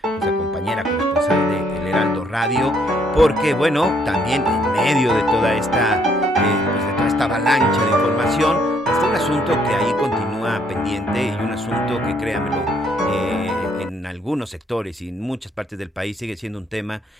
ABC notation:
X:1
M:2/4
L:1/16
Q:"Swing 16ths" 1/4=95
K:D
V:1 name="Upright piano"
[A,Aa] [G,Gg]3 [A,Aa] [B,Bb] [Ccc'] [Ddd']- | [Ddd'] z6 [Gg] | [Aa] [Bb] [cc']3 [Bb]3 | [Aa]2 [Aa] [Gg] [Aa] [Bb] [Aa] [Aa] |
[Bb] [Aa]3 [Gg] [Ff] [Gg] [Ff] | [Gg]4- [Gg] z2 [Aa] | [_B_b] [cc'] [dd']3 [cc']3 | [Bb] [Aa]3 [^G^g] [Bb] [Bb] [Gg] |
[Aa]8- | [Aa]4 z3 [Gg] | [Aa] [Bb] [cc']3 [Bb]3 |]
V:2 name="Upright piano" clef=bass
z8 | [D,F,DA]2 z2 [D,F,DA]2 z2 | [D,,D,]2 [F,DF]2 [A,,,A,,]2 [F,DF]2 | [D,,D,]2 [F,DF]2 [A,,,A,,]2 [F,DF]2 |
[D,,D,]2 [F,=CD]2 [A,,,A,,]2 [F,CD]2 | [G,,,G,,]2 [D,B,D]2 [D,,D,]2 [D,B,D]2 | [G,,,G,,]2 [D,_B,D]2 [D,,D,]2 [D,B,D]2 | [E,,,E,,]2 [E,^G,D]2 [B,,,B,,]2 [E,G,D]2 |
[A,,,A,,]2 [F,A,D]2 [D,,D,]2 [^G,,,^G,,]2 | [A,,,A,,]2 [B,,,B,,]2 [D,,D,]2 [C,,C,]2 | [D,,D,]2 [F,A,D]2 [A,,,A,,]2 [F,A,D]2 |]